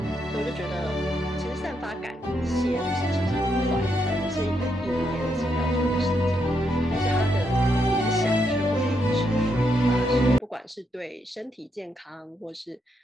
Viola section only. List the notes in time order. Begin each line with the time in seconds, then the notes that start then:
0.05 F#3 D4
0.60 F#3 D4
2.25 G3
2.51 B3
2.78 F#4
3.05 E4
3.30 G4
3.83 F#4
4.09 E4
4.34 D#4
4.61 C4
4.86 B3
5.12 C4
5.39 B3
6.42 G3
6.68 B3
6.95 F#4
7.21 E4
7.47 G4
7.99 F#4
8.25 E4
8.52 D4
8.77 C4
9.03 B3
9.29 C4
9.55 B3